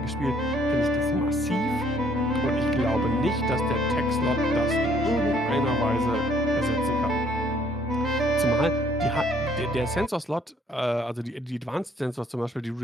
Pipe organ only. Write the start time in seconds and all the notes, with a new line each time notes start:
Already playing: D2 A2
1.49 D2 A2
5.33 D2 A2
9.16 D2 A2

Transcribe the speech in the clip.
gespielt, finde ich das massiv. Und ich glaube nicht, dass der Tech-Slot das in irgendeiner Weise ersetzen kann. Zumal die, der, der Sensor-Slot, äh, also die, die Advanced Sensors zum Beispiel, die du